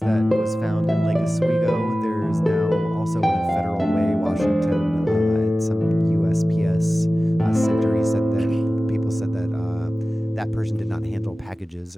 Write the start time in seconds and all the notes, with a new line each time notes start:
0.02 A2
0.31 C5
0.63 E3
0.89 E5
1.15 D5
1.42 C5
1.68 A2 B4
2.22 E3
2.46 A4
2.72 B4
3.23 F2 G5
3.49 F5
3.80 A3 D4 E5
4.26 D5
4.40 E2 G#3 D4 C5
4.72 B4
5.07 A2 A4
5.81 E3
7.40 A2
7.55 C4
7.63 E4
7.71 A4
7.79 C5